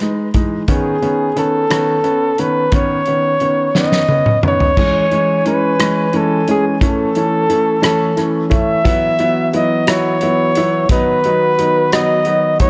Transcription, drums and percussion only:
0.00 cross-stick, closed hi-hat
0.34 kick, closed hi-hat
0.68 kick, closed hi-hat
1.02 closed hi-hat
1.37 closed hi-hat
1.71 cross-stick, closed hi-hat
2.04 closed hi-hat
2.38 closed hi-hat
2.72 kick, closed hi-hat
3.06 closed hi-hat
3.40 closed hi-hat
3.75 snare
3.92 snare
4.09 high tom
4.26 mid tom
4.43 mid tom
4.60 floor tom
4.77 kick, crash
5.12 closed hi-hat
5.46 closed hi-hat
5.80 cross-stick, closed hi-hat
6.13 closed hi-hat
6.48 closed hi-hat
6.81 kick, closed hi-hat
7.15 closed hi-hat
7.50 closed hi-hat
7.83 cross-stick, closed hi-hat
8.17 cross-stick, closed hi-hat
8.51 kick, closed hi-hat
8.85 kick, closed hi-hat
9.19 closed hi-hat
9.53 closed hi-hat
9.87 cross-stick, closed hi-hat
10.21 closed hi-hat
10.55 closed hi-hat
10.89 kick, closed hi-hat
11.24 closed hi-hat
11.59 closed hi-hat
11.92 cross-stick, closed hi-hat
12.25 closed hi-hat
12.60 kick, closed hi-hat

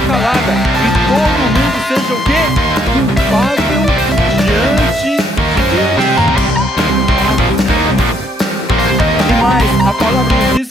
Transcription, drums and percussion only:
0.34 snare, open hi-hat
0.65 kick
0.74 open hi-hat
0.86 snare
0.95 kick
1.06 snare
1.16 snare, open hi-hat
1.25 kick
1.55 kick, open hi-hat
1.95 snare, open hi-hat
2.26 kick
2.36 open hi-hat
2.56 kick
2.76 snare, open hi-hat
2.87 kick
3.17 kick, open hi-hat
3.57 snare, open hi-hat
3.88 kick
3.98 open hi-hat
4.10 snare
4.18 kick
4.38 snare, open hi-hat
4.48 kick
4.78 kick, open hi-hat
5.17 snare, open hi-hat
5.38 kick
5.57 kick, open hi-hat
5.68 snare
5.99 snare
6.18 mid tom
6.28 floor tom
6.38 kick, crash
6.78 snare, open hi-hat
7.08 kick
7.18 open hi-hat
7.29 snare
7.38 kick
7.58 snare, open hi-hat
7.68 kick
7.98 kick, open hi-hat
8.39 snare, open hi-hat
8.70 kick
8.79 open hi-hat
9.00 kick
9.19 snare, open hi-hat
9.29 kick
9.60 kick, open hi-hat
10.00 snare, open hi-hat
10.30 kick
10.41 open hi-hat

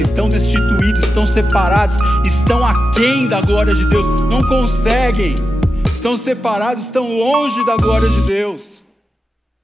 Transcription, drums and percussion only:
0.05 kick, closed hi-hat
0.31 closed hi-hat
0.53 closed hi-hat
0.79 kick, closed hi-hat
1.01 snare, closed hi-hat
1.28 closed hi-hat
1.50 closed hi-hat
1.76 kick, closed hi-hat
1.99 closed hi-hat
2.25 closed hi-hat
2.47 kick, closed hi-hat
2.95 snare, closed hi-hat
3.21 closed hi-hat
3.43 kick, closed hi-hat
3.60 closed hi-hat
3.76 closed hi-hat
3.92 kick, closed hi-hat
4.18 closed hi-hat
4.40 kick, closed hi-hat
4.66 closed hi-hat
4.89 snare, closed hi-hat
5.14 closed hi-hat
5.37 closed hi-hat
5.63 kick, closed hi-hat
5.85 kick, snare
7.79 kick, closed hi-hat, crash
8.05 closed hi-hat
8.27 closed hi-hat

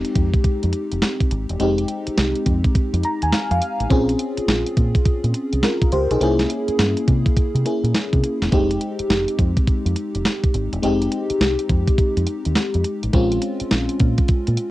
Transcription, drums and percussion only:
0.05 closed hi-hat
0.15 kick, closed hi-hat
0.34 kick, closed hi-hat
0.44 kick, closed hi-hat
0.63 closed hi-hat
0.73 closed hi-hat
0.92 closed hi-hat
1.02 snare, closed hi-hat
1.20 kick, closed hi-hat
1.31 closed hi-hat
1.49 closed hi-hat
1.60 closed hi-hat
1.78 closed hi-hat
1.88 closed hi-hat
2.07 closed hi-hat
2.18 snare, closed hi-hat
2.35 closed hi-hat
2.46 kick, closed hi-hat
2.64 kick, closed hi-hat
2.75 kick, closed hi-hat
2.94 closed hi-hat
3.03 closed hi-hat
3.22 closed hi-hat
3.33 snare, closed hi-hat
3.51 closed hi-hat
3.62 closed hi-hat
3.80 closed hi-hat
3.90 kick, closed hi-hat
4.09 closed hi-hat
4.19 closed hi-hat
4.37 closed hi-hat
4.48 snare, closed hi-hat
4.66 closed hi-hat
4.77 kick, closed hi-hat
4.95 kick, closed hi-hat
5.06 kick, closed hi-hat
5.24 closed hi-hat
5.34 closed hi-hat
5.53 closed hi-hat
5.63 snare, closed hi-hat
5.82 kick, closed hi-hat
5.92 closed hi-hat
6.11 closed hi-hat
6.21 closed hi-hat
6.39 snare, closed hi-hat
6.50 closed hi-hat
6.68 closed hi-hat
6.79 snare, closed hi-hat
6.97 closed hi-hat
7.08 kick, closed hi-hat
7.26 kick, closed hi-hat
7.37 kick, closed hi-hat
7.56 closed hi-hat
7.66 closed hi-hat
7.84 closed hi-hat
7.95 snare, closed hi-hat
8.13 kick, closed hi-hat
8.24 closed hi-hat
8.42 snare, closed hi-hat
8.52 kick, closed hi-hat
8.71 closed hi-hat
8.81 closed hi-hat
8.99 closed hi-hat
9.10 snare, closed hi-hat
9.28 closed hi-hat
9.39 kick, closed hi-hat
9.57 kick, closed hi-hat
9.68 kick, closed hi-hat
9.86 closed hi-hat
9.96 closed hi-hat
10.15 closed hi-hat
10.25 snare, closed hi-hat
10.44 kick, closed hi-hat
10.54 closed hi-hat
10.73 closed hi-hat
10.83 closed hi-hat
11.02 closed hi-hat
11.12 closed hi-hat
11.30 closed hi-hat
11.41 snare, closed hi-hat
11.59 closed hi-hat
11.70 kick, closed hi-hat
11.88 kick, closed hi-hat
11.98 kick, closed hi-hat
12.17 closed hi-hat
12.27 closed hi-hat
12.45 closed hi-hat
12.55 snare, closed hi-hat
12.74 closed hi-hat
12.84 closed hi-hat
13.03 closed hi-hat
13.13 kick, closed hi-hat
13.32 closed hi-hat
13.42 closed hi-hat
13.60 closed hi-hat
13.71 snare, closed hi-hat
13.89 closed hi-hat
13.99 kick, closed hi-hat
14.18 kick, closed hi-hat
14.28 kick, closed hi-hat
14.47 closed hi-hat
14.57 closed hi-hat

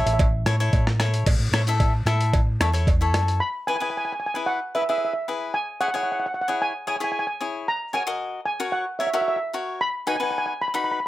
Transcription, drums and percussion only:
0.07 closed hi-hat
0.19 kick, closed hi-hat, cowbell
0.46 cross-stick, closed hi-hat
0.60 closed hi-hat
0.73 kick, closed hi-hat, cowbell
0.87 cross-stick
1.00 cross-stick, closed hi-hat
1.14 closed hi-hat
1.26 kick, closed hi-hat, crash, cowbell
1.54 cross-stick, closed hi-hat
1.67 closed hi-hat
1.80 kick, closed hi-hat, cowbell
2.07 cross-stick, closed hi-hat
2.21 closed hi-hat
2.33 kick, closed hi-hat, cowbell
2.61 cross-stick, closed hi-hat, cowbell
2.74 closed hi-hat
2.87 kick, closed hi-hat, cowbell
3.14 cross-stick, closed hi-hat, cowbell
3.28 closed hi-hat

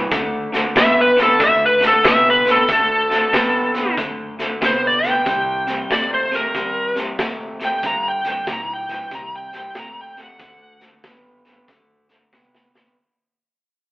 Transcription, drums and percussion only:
0.12 kick, snare, closed hi-hat
0.54 snare, closed hi-hat
0.76 kick, snare, closed hi-hat
1.18 snare, closed hi-hat
1.40 kick, snare, closed hi-hat
1.82 snare, closed hi-hat
2.05 kick, snare, closed hi-hat
2.47 snare, closed hi-hat
2.69 kick, snare, closed hi-hat
3.11 snare, closed hi-hat
3.33 kick, snare, closed hi-hat
3.75 snare, closed hi-hat
3.97 kick, snare, closed hi-hat
4.39 snare, closed hi-hat
4.62 kick, snare, closed hi-hat
5.04 snare, closed hi-hat
5.26 kick, snare, closed hi-hat
5.67 snare, closed hi-hat
5.91 kick, snare, closed hi-hat
6.33 snare, closed hi-hat
6.55 kick, snare, closed hi-hat
6.96 snare, closed hi-hat
7.19 kick, snare, closed hi-hat
7.60 snare, closed hi-hat
7.83 kick, snare, closed hi-hat
8.24 snare, closed hi-hat
8.47 kick, snare, closed hi-hat
8.89 snare, closed hi-hat
9.11 kick, snare, closed hi-hat
9.53 snare, closed hi-hat
9.75 kick, snare, closed hi-hat
10.17 snare, closed hi-hat
10.39 kick, snare, closed hi-hat
10.81 snare, closed hi-hat
11.03 kick, snare, closed hi-hat
11.45 snare, closed hi-hat
11.68 kick, snare, closed hi-hat
12.09 snare, closed hi-hat
12.33 kick, snare
12.55 snare
12.75 snare

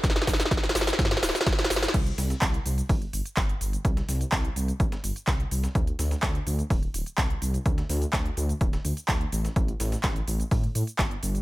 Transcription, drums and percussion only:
0.04 kick, snare, closed hi-hat, shaker
0.10 snare
0.16 snare, closed hi-hat
0.22 snare
0.27 kick, snare, open hi-hat, shaker
0.33 snare
0.40 snare, closed hi-hat, shaker
0.45 snare
0.51 kick, snare, closed hi-hat, shaker
0.57 snare
0.63 snare, closed hi-hat
0.69 snare
0.75 snare, open hi-hat, shaker
0.81 snare
0.87 snare, closed hi-hat, shaker
0.93 snare
0.99 kick, snare, closed hi-hat, shaker
1.05 snare
1.11 snare, closed hi-hat
1.17 snare
1.23 snare, open hi-hat, shaker
1.29 snare
1.35 snare, closed hi-hat, shaker
1.41 snare
1.46 kick, snare, closed hi-hat, shaker
1.53 snare
1.59 snare, closed hi-hat
1.64 snare
1.70 snare, open hi-hat, shaker
1.76 snare
1.82 snare, closed hi-hat, shaker
1.88 snare
1.94 kick, closed hi-hat, crash, shaker
2.06 closed hi-hat
2.18 snare, closed hi-hat, open hi-hat, shaker
2.30 snare, closed hi-hat, shaker
2.42 kick, snare, clap, closed hi-hat, shaker
2.54 closed hi-hat
2.66 closed hi-hat, open hi-hat, shaker
2.78 closed hi-hat, shaker
2.89 kick, closed hi-hat, open hi-hat, shaker
3.02 closed hi-hat
3.13 closed hi-hat, open hi-hat, shaker
3.26 closed hi-hat, shaker
3.37 kick, snare, clap, closed hi-hat, shaker
3.49 closed hi-hat
3.61 closed hi-hat, open hi-hat, shaker
3.73 closed hi-hat, shaker
3.85 kick, closed hi-hat, shaker
3.97 snare, closed hi-hat
4.09 snare, closed hi-hat, open hi-hat, shaker
4.21 closed hi-hat, shaker
4.32 kick, snare, clap, closed hi-hat, shaker
4.45 closed hi-hat
4.56 closed hi-hat, open hi-hat, shaker
4.68 closed hi-hat, shaker
4.80 kick, closed hi-hat, shaker
4.92 snare, closed hi-hat
5.04 closed hi-hat, open hi-hat, shaker
5.16 closed hi-hat, shaker
5.27 kick, snare, clap, closed hi-hat, shaker
5.40 closed hi-hat
5.51 closed hi-hat, open hi-hat, shaker
5.64 snare, closed hi-hat, shaker
5.75 kick, closed hi-hat, shaker
5.87 closed hi-hat
5.99 snare, closed hi-hat, open hi-hat, shaker
6.11 snare, closed hi-hat, shaker
6.22 kick, snare, clap, closed hi-hat, shaker
6.35 closed hi-hat
6.47 closed hi-hat, open hi-hat, shaker
6.59 closed hi-hat, shaker
6.70 kick, closed hi-hat, open hi-hat, shaker
6.83 closed hi-hat
6.94 closed hi-hat, open hi-hat, shaker
7.06 closed hi-hat, shaker
7.18 kick, snare, clap, closed hi-hat, shaker
7.30 closed hi-hat
7.42 closed hi-hat, open hi-hat, shaker
7.54 closed hi-hat, shaker
7.66 kick, closed hi-hat, shaker
7.78 snare, closed hi-hat
7.90 snare, closed hi-hat, open hi-hat, shaker
8.02 closed hi-hat, shaker
8.13 kick, snare, clap, closed hi-hat, shaker
8.25 closed hi-hat
8.37 closed hi-hat, open hi-hat, shaker
8.49 closed hi-hat, shaker
8.61 kick, closed hi-hat, shaker
8.73 snare, closed hi-hat
8.85 closed hi-hat, open hi-hat, shaker
8.97 closed hi-hat, shaker
9.08 kick, snare, clap, closed hi-hat, shaker
9.21 closed hi-hat
9.32 closed hi-hat, open hi-hat, shaker
9.45 snare, closed hi-hat, shaker
9.56 kick, closed hi-hat, shaker
9.68 closed hi-hat
9.80 snare, closed hi-hat, open hi-hat, shaker
9.92 snare, closed hi-hat, shaker
10.03 kick, snare, clap, closed hi-hat, shaker
10.16 closed hi-hat
10.28 closed hi-hat, open hi-hat, shaker
10.40 closed hi-hat, shaker
10.51 kick, closed hi-hat, open hi-hat, shaker
10.64 closed hi-hat
10.75 closed hi-hat, open hi-hat, shaker
10.87 closed hi-hat, shaker
10.99 kick, snare, clap, closed hi-hat, shaker
11.11 closed hi-hat
11.23 closed hi-hat, open hi-hat, shaker
11.35 closed hi-hat, shaker

